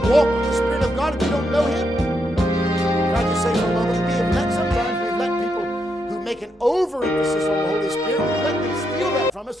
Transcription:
<<
  \new Staff \with { instrumentName = "Tonewheel organ" } { \time 6/8 \key ees \major \tempo 4. = 52 << { <bes' c'''>4. <bes' d'''>4. | <c'' ees'''>2. | r2. | <bes' ees'''>4. g'4. | } \\ { <c'' g''>2. | <ees'' f''>4. bes''4. | r2. | <ees'' g''>4. <dis'' g''>4. | } >> }
  \new Staff \with { instrumentName = "Trumpet" } { \time 6/8 \key ees \major bes'4 r2 | g'4 aes'8 f'4.~ | f'2 r4 | r2. | }
  \new Staff \with { instrumentName = "String section" } { \time 6/8 \key ees \major << { bes'4 r2 | g'4 aes'8 f'4.~ | f'2 r4 | r8 g'8 bes'8 ais'8 b'8 c''8 | } \\ { <ees' g'>4. r4. | <c' ees'>4. <aes c'>4.~ | <aes c'>2 r4 | r4. <dis' f'>4 <fes' g'>8 | } >> }
  \new Staff \with { instrumentName = "Grand piano" } { \time 6/8 \key ees \major << { r2 f''8 g''8 | r2. | r2. | r2. | } \\ { <c g bes c' ees' bes'>4. <ees ges g bes d' ees' bes'>4. | <aes c' ees' f' c''>4. <bes, aes c' ees' f' bes'>4. | r2. | <ees ees' g' bes'>4. <g, b f' g' dis'' ais''>4. | } >> }
  \new Staff \with { instrumentName = "Fingered electric bass" } { \clef bass \time 6/8 \key ees \major c,4. ees,4 fes,8 | f,4. bes,,4 ges,,8 | r2. | r2. | }
  \new DrumStaff \with { instrumentName = "Drums" } \drummode { \time 6/8 <hh bd>8 hh8 <hh bd>8 <hh sn>8 <hh sn>8 <hh bd>8 | <hh bd>8 hh8 <hh bd>8 <hh sn>8 hh8 <hh bd>8 | <cymc bd>4. r4. | r4. r4. | }
>>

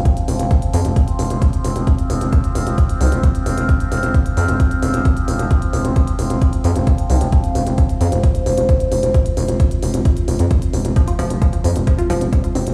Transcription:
<<
  \new Staff \with { instrumentName = "Synth drone" } { \clef bass \time 4/4 \key c \phrygian \tempo 4 = 132 <f c'>1~ | <f c'>1~ | <f c'>1~ | <f c'>1~ |
<f c'>1~ | <f c'>1 | <f c'>1 | }
  \new Staff \with { instrumentName = "Synth arpeggio sound" } { \clef bass \time 4/4 \key c \phrygian r1 | r1 | r1 | r1 |
r1 | r1 | f16 f'16 f16 r16 f16 f16 f16 r16 f16 f'16 f16 r16 g16 f16 c'16 r16 | }
  \new Staff \with { instrumentName = "Analog synth bass" } { \clef bass \time 4/4 \key c \phrygian r8 f,,16 f,,16 r8 f,16 f,,16 r8 f,,16 f,,16 r8 f,,16 f,,16 | r8 f,,16 f,,16 r8 f,,16 f,,16 r8 c,16 f,,16 r8 f,,16 f,,16 | r8 f,,16 f,,16 r8 f,16 f,,16 r8 f,,16 f,,16 r8 f,,16 f,,16 | r8 f,,16 f,,16 r8 f,,16 f,,16 r8 f,16 f,,16 r8 c,16 f,,16 |
r8 f,,16 f,,16 r8 f,16 f,,16 r8 f,,16 f,,16 r8 f,,16 f,,16 | r8 f,,16 f,,16 r8 f,,16 f,,16 r8 f,,16 f,16 r8 f,,16 f,,16 | r8 f,,16 f,,16 r8 f,16 f,,16 r8 f,,16 f,,16 r8 f,,16 f,,16 | }
  \new DrumStaff \with { instrumentName = "Drums" } \drummode { \time 4/4 <hh bd>16 hh16 hho16 hh16 <hh bd>16 hh16 hho16 hh16 <hh bd>16 hh16 hho16 hh16 <hh bd>16 hh16 hho16 hh16 | <hh bd>16 hh16 hho16 hh16 <hh bd>16 hh16 hho16 hh16 <hh bd>16 hh16 hho16 hh16 <hh bd>16 hh16 hho16 hh16 | <hh bd>16 hh16 hho16 hh16 <hh bd>16 hh16 hho16 hh16 <hh bd>16 hh16 hho16 hh16 <hh bd>16 hh16 hho16 hh16 | <hh bd>16 hh16 hho16 hh16 <hh bd>16 hh16 hho16 hh16 <hh bd>16 hh16 hho16 hh16 <hh bd>16 hh16 hho16 hh16 |
<hh bd>16 hh16 hho16 hh16 <hh bd>16 hh16 hho16 hh16 <hh bd>16 hh16 hho16 hh16 <hh bd>16 hh16 hho16 hh16 | <hh bd>16 hh16 hho16 hh16 <hh bd>16 hh16 hho16 hh16 <hh bd>16 hh16 hho16 hh16 <hh bd>16 hh16 hho16 hh16 | <hh bd>16 hh16 hho16 hh16 <hh bd>16 hh16 hho16 hh16 <hh bd>16 hh16 hho16 hh16 <hh bd>16 hh16 hho16 hh16 | }
>>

